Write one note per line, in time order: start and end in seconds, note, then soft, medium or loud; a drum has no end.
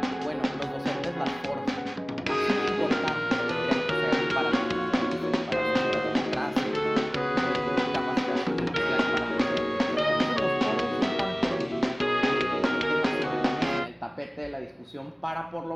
0.00 0.21 F#2 medium
0.00 0.61 A3 medium
0.00 0.61 C4 medium
0.00 2.23 F#4 medium
0.00 0.61 G#4 medium
0.00 snare loud
0.00 closed hi-hat medium
0.11 0.24 C4 medium
0.11 0.24 G#4 medium
0.11 0.24 A4 medium
0.11 0.25 F#5 medium
0.21 0.41 D#2 medium
0.21 closed hi-hat medium
0.33 0.52 C4 medium
0.33 0.53 G#4 medium
0.33 0.53 A4 medium
0.33 0.53 C5 medium
0.44 0.60 D2 medium
0.44 kick medium
0.44 snare loud
0.44 closed hi-hat medium
0.62 1.03 C#2 medium
0.62 1.23 C#3 medium
0.62 2.25 B3 medium
0.62 0.84 C#4 medium
0.62 2.25 C#4 medium
0.62 2.25 G#4 medium
0.62 0.85 G#4 medium
0.62 0.85 B4 medium
0.62 0.85 F#5 medium
0.62 kick loud
0.62 closed hi-hat medium
0.86 snare medium
0.86 closed hi-hat medium
0.95 1.06 C#4 medium
0.95 1.06 G#4 medium
0.95 1.07 B4 medium
0.95 1.07 C#5 medium
1.03 1.38 A#1 medium
1.03 kick medium
1.03 closed hi-hat medium
1.15 1.35 C#4 medium
1.15 1.35 G#4 medium
1.15 1.35 B4 medium
1.15 1.35 F#5 medium
1.26 kick medium
1.26 snare medium
1.26 closed hi-hat medium
1.44 1.79 G#1 medium
1.44 1.66 C#4 medium
1.44 1.66 G#4 medium
1.44 1.66 B4 medium
1.44 1.67 G#5 medium
1.44 kick medium
1.44 closed hi-hat medium
1.67 snare medium
1.67 closed hi-hat medium
1.75 1.88 C#4 medium
1.75 1.88 G#4 medium
1.75 1.88 B4 medium
1.75 1.89 F#5 medium
1.85 2.05 G#1 medium
1.85 snare soft
1.96 2.16 C#4 medium
1.96 2.16 G#4 medium
1.96 2.16 B4 medium
1.96 2.17 D#5 medium
1.96 high tom medium
2.08 2.23 G1 medium
2.08 mid tom medium
2.18 floor tom medium
2.25 2.46 F#1 loud
2.25 2.48 C#4 medium
2.25 3.04 C#4 medium
2.25 2.48 D#4 medium
2.25 3.04 D#4 medium
2.25 2.48 F#4 medium
2.25 2.88 G#4 loud
2.25 2.48 A#4 medium
2.25 2.48 D#5 medium
2.25 kick loud
2.25 crash loud
2.49 2.64 A#1 medium
2.49 snare loud
2.49 ride medium
2.57 2.70 C#4 medium
2.57 2.70 D#4 medium
2.57 2.70 F#4 medium
2.57 2.70 A#4 medium
2.57 2.71 F#5 medium
2.68 3.02 G#1 medium
2.68 kick medium
2.68 ride medium
2.77 2.92 C#4 medium
2.77 2.92 D#4 medium
2.77 2.92 F#4 medium
2.77 2.92 A#4 medium
2.77 2.93 D#5 medium
2.90 3.47 D4 medium
2.90 3.68 F4 medium
2.90 3.49 A#4 loud
2.90 snare loud
2.90 ride medium
2.98 3.07 C#4 medium
2.98 3.07 D#4 medium
2.98 3.08 F#4 medium
2.98 3.08 A#4 medium
2.98 3.08 D#5 medium
3.07 3.42 A#1 loud
3.07 3.67 A#2 medium
3.07 kick loud
3.07 ride medium
3.31 snare loud
3.31 ride medium
3.38 3.51 B3 medium
3.38 3.51 F4 medium
3.38 3.51 G#4 medium
3.38 3.51 A#4 medium
3.38 3.51 D5 medium
3.49 3.83 E2 medium
3.49 3.86 D4 medium
3.49 3.87 G#4 medium
3.49 3.90 B4 loud
3.49 ride medium
3.58 3.78 B3 medium
3.58 3.79 F4 medium
3.58 3.79 G#4 medium
3.58 3.79 A#4 medium
3.58 3.79 D5 medium
3.71 snare loud
3.71 ride medium
3.88 4.09 D#2 loud
3.88 4.49 D#3 medium
3.88 4.11 A#3 medium
3.88 4.67 C#4 medium
3.88 4.11 D#4 medium
3.88 4.11 F4 medium
3.88 4.52 F#4 medium
3.88 4.11 F#4 medium
3.88 4.29 A#4 loud
3.88 4.11 C#5 medium
3.88 kick loud
3.88 ride medium
4.12 4.27 C#2 medium
4.12 snare loud
4.12 ride medium
4.19 4.32 A#3 medium
4.19 4.32 D#4 medium
4.19 4.32 F4 medium
4.19 4.32 F#4 medium
4.19 4.33 G#4 medium
4.30 4.65 A#1 loud
4.30 4.52 A#4 loud
4.30 kick medium
4.30 ride medium
4.41 4.55 A#3 medium
4.41 4.55 D#4 medium
4.41 4.55 F4 medium
4.41 4.55 F#4 medium
4.41 4.55 A#4 medium
4.53 5.31 F4 medium
4.53 5.31 F#4 medium
4.53 5.11 C#5 loud
4.53 snare loud
4.53 ride medium
4.59 4.87 A#3 medium
4.59 4.87 D#4 medium
4.59 4.87 F4 medium
4.59 4.88 F#4 medium
4.59 4.87 C#5 medium
4.70 5.05 F2 loud
4.70 kick loud
4.70 ride medium
4.93 snare loud
4.93 ride medium
5.01 5.14 A#3 medium
5.01 5.14 D#4 medium
5.01 5.14 F4 medium
5.01 5.14 F#4 medium
5.01 5.14 C#5 loud
5.11 5.46 E2 medium
5.11 ride medium
5.21 5.41 A#3 medium
5.21 5.41 D#4 medium
5.21 5.42 F4 medium
5.21 5.42 F#4 medium
5.21 5.42 C#5 loud
5.34 snare loud
5.34 ride medium
5.51 5.72 D#2 loud
5.51 6.11 D#3 medium
5.51 5.73 A3 medium
5.51 5.73 D#4 medium
5.51 5.73 F#4 medium
5.51 6.30 F#4 medium
5.51 5.74 G#4 medium
5.51 6.15 G#4 medium
5.51 5.74 C5 medium
5.51 6.12 C5 loud
5.51 kick loud
5.51 ride medium
5.75 5.90 C2 medium
5.75 snare loud
5.75 ride medium
5.83 5.95 A3 medium
5.83 5.96 D#4 medium
5.83 5.96 F#4 medium
5.83 5.96 G#4 medium
5.83 5.96 D#5 medium
5.93 6.27 D#2 loud
5.93 kick medium
5.93 ride medium
6.04 6.18 A3 medium
6.04 6.18 D#4 medium
6.04 6.18 F#4 medium
6.04 6.18 G#4 medium
6.04 6.18 D#5 medium
6.15 6.75 C4 medium
6.15 6.74 G#4 medium
6.15 snare loud
6.15 ride medium
6.25 6.51 A3 medium
6.25 6.51 D#4 medium
6.25 6.51 F#4 medium
6.25 6.51 G#4 medium
6.25 6.52 D#5 medium
6.33 6.68 C#2 loud
6.33 kick loud
6.33 ride medium
6.56 snare loud
6.56 ride medium
6.64 6.76 A3 medium
6.64 6.76 D#4 medium
6.64 6.76 F#4 medium
6.64 6.77 G#4 medium
6.64 6.77 C5 loud
6.74 7.08 D2 loud
6.74 7.13 C4 medium
6.74 7.13 F#4 medium
6.74 7.11 A4 medium
6.74 ride medium
6.84 7.04 A3 medium
6.84 7.04 D#4 medium
6.84 7.04 F#4 medium
6.84 7.05 G#4 medium
6.84 7.05 D#5 medium
6.96 snare loud
6.96 ride medium
7.13 7.37 C#2 loud
7.13 7.74 C#3 medium
7.13 7.36 B3 medium
7.13 7.36 C#4 medium
7.13 7.36 F#4 medium
7.13 7.78 F#4 medium
7.13 7.36 G#4 medium
7.13 7.78 G#4 medium
7.13 7.76 B4 loud
7.13 7.36 C#5 medium
7.13 kick loud
7.13 ride medium
7.37 7.52 F2 medium
7.37 snare loud
7.37 ride medium
7.45 7.58 B3 medium
7.45 7.57 C#4 medium
7.45 7.58 F#4 medium
7.45 7.58 G#4 medium
7.45 7.58 C#5 loud
7.55 7.95 D#2 loud
7.55 kick loud
7.55 ride medium
7.65 7.80 B3 medium
7.65 7.80 C#4 medium
7.65 7.80 F#4 medium
7.65 7.80 G#4 medium
7.65 7.80 C#5 medium
7.77 8.56 F#4 medium
7.77 8.56 G#4 medium
7.77 8.55 B4 medium
7.77 snare loud
7.77 ride medium
7.86 8.12 B3 medium
7.86 8.13 C#4 medium
7.86 8.13 F#4 medium
7.86 8.13 G#4 medium
7.86 8.13 B4 medium
7.94 8.36 C#2 loud
7.94 kick loud
7.94 ride medium
8.17 snare loud
8.17 ride medium
8.27 8.39 B3 loud
8.27 8.39 C#4 medium
8.27 8.39 F#4 medium
8.27 8.40 G#4 medium
8.27 8.40 C#5 loud
8.35 8.71 B1 medium
8.35 snare medium
8.47 8.66 B3 medium
8.47 8.67 C#4 medium
8.47 8.67 F#4 medium
8.47 8.67 G#4 medium
8.47 8.67 A#4 loud
8.47 high tom medium
8.58 mid tom medium
8.67 floor tom loud
8.75 8.96 F#1 loud
8.75 8.98 A#3 medium
8.75 9.54 C#4 medium
8.75 8.98 D#4 medium
8.75 9.54 D#4 medium
8.75 8.99 F#4 medium
8.75 8.99 G#4 medium
8.75 9.35 A#4 loud
8.75 kick loud
8.75 crash medium
8.79 9.00 C#5 medium
8.99 9.15 F1 medium
8.99 snare loud
8.99 ride medium
9.08 9.20 A#3 medium
9.08 9.20 D#4 medium
9.08 9.20 F#4 medium
9.08 9.21 G#4 medium
9.08 9.21 A#4 loud
9.17 9.52 A#1 loud
9.17 kick loud
9.17 ride medium
9.29 9.43 A#3 medium
9.29 9.43 D#4 medium
9.29 9.43 F#4 medium
9.29 9.43 G#4 medium
9.29 9.43 C#5 medium
9.37 9.98 G#4 medium
9.37 9.98 A#4 medium
9.37 9.97 C#5 loud
9.37 snare loud
9.37 ride soft
9.48 9.75 A#3 medium
9.48 9.75 D#4 medium
9.48 9.75 F#4 medium
9.48 9.75 G#4 medium
9.48 9.76 C#5 medium
9.57 9.92 F#1 medium
9.57 kick loud
9.57 ride medium
9.80 snare loud
9.80 ride medium
9.88 10.01 A#3 medium
9.88 10.01 D#4 medium
9.88 10.01 F#4 medium
9.88 10.01 G#4 medium
9.88 10.02 C#5 medium
9.97 10.33 D2 loud
9.97 10.36 G#4 medium
9.97 10.36 A#4 medium
9.97 10.35 D#5 loud
9.97 ride medium
10.09 10.29 A#3 medium
10.09 10.29 D#4 medium
10.09 10.29 F#4 medium
10.09 10.29 G#4 medium
10.20 snare loud
10.20 ride medium
10.36 10.58 C#2 loud
10.36 10.98 C#3 medium
10.36 10.60 B3 medium
10.36 10.60 D#4 medium
10.36 11.16 F#4 medium
10.36 10.60 F#4 medium
10.36 10.60 G#4 medium
10.36 11.16 G#4 medium
10.36 10.76 C#5 loud
10.36 10.61 C#5 medium
10.36 kick loud
10.36 ride medium
10.61 10.76 A#1 medium
10.61 snare loud
10.61 ride medium
10.70 10.82 B3 medium
10.70 10.82 D#4 medium
10.70 10.82 F#4 medium
10.70 10.83 G#4 medium
10.70 10.83 A#4 medium
10.77 11.14 G#1 loud
10.77 11.00 C#5 loud
10.77 kick medium
10.77 ride medium
10.90 11.04 B3 medium
10.90 11.04 D#4 medium
10.90 11.04 F#4 medium
10.90 11.05 G#4 medium
10.90 11.05 B4 medium
11.01 11.79 G4 medium
11.01 11.79 A#4 medium
11.01 11.60 E5 loud
11.01 snare loud
11.01 ride medium
11.10 11.20 B3 medium
11.10 11.20 D#4 medium
11.10 11.20 F#4 medium
11.10 11.20 G#4 medium
11.10 11.20 A#4 medium
11.19 11.54 F#1 loud
11.19 kick loud
11.19 ride medium
11.43 snare loud
11.43 ride medium
11.49 11.62 A#3 loud
11.49 11.62 E4 medium
11.49 11.63 F#4 medium
11.49 11.63 G4 medium
11.49 11.63 C#5 loud
11.59 11.94 C2 medium
11.59 ride medium
11.70 11.90 A#3 medium
11.70 11.90 E4 medium
11.70 11.91 F#4 medium
11.70 11.91 G4 medium
11.70 11.91 E5 medium
11.83 snare loud
11.83 ride medium
12.00 12.20 B1 loud
12.00 12.60 B2 medium
12.00 12.22 B3 medium
12.00 12.78 C#4 medium
12.00 12.22 D#4 medium
12.00 12.78 D#4 medium
12.00 12.22 F#4 medium
12.00 12.60 G#4 loud
12.00 12.22 A#4 medium
12.00 12.23 C#5 medium
12.00 kick loud
12.00 ride medium
12.23 12.38 C#2 medium
12.23 snare loud
12.23 ride medium
12.31 12.43 B3 medium
12.31 12.44 D#4 medium
12.31 12.44 F#4 medium
12.31 12.44 A#4 medium
12.31 12.44 D#5 medium
12.40 12.75 F#2 loud
12.40 kick loud
12.40 ride medium
12.51 12.66 B3 medium
12.51 12.66 D#4 medium
12.51 12.66 F#4 medium
12.51 12.66 A#4 medium
12.51 12.66 C#5 medium
12.64 12.81 A#4 loud
12.64 snare loud
12.64 ride medium
12.71 12.98 B3 medium
12.71 12.98 D#4 medium
12.71 12.98 F#4 medium
12.71 12.98 A#4 medium
12.71 12.99 D#5 medium
12.81 13.16 D#2 medium
12.81 13.59 C#4 medium
12.81 13.22 D#4 medium
12.81 13.03 A#4 loud
12.81 kick loud
12.81 ride medium
13.04 13.22 G#4 loud
13.04 snare loud
13.04 ride medium
13.11 13.24 B3 medium
13.11 13.24 D#4 medium
13.11 13.24 F#4 medium
13.11 13.24 A#4 medium
13.11 13.25 C#5 medium
13.22 13.56 D2 medium
13.22 13.60 A#3 medium
13.22 13.60 D#4 medium
13.22 13.63 F#4 loud
13.22 ride medium
13.31 13.51 B3 medium
13.31 13.52 D#4 medium
13.31 13.52 F#4 medium
13.31 13.52 A#4 medium
13.31 13.52 D#5 medium
13.44 snare loud
13.44 ride medium
13.61 13.78 C#2 loud
13.61 13.78 C#3 loud
13.61 13.87 G#3 medium
13.61 13.77 B3 loud
13.61 13.87 B3 medium
13.61 13.78 C#4 loud
13.61 13.78 F4 loud
13.61 13.87 F4 loud
13.61 13.78 G#4 loud
13.61 13.78 C#5 loud
13.61 kick loud
13.61 snare loud
13.61 crash medium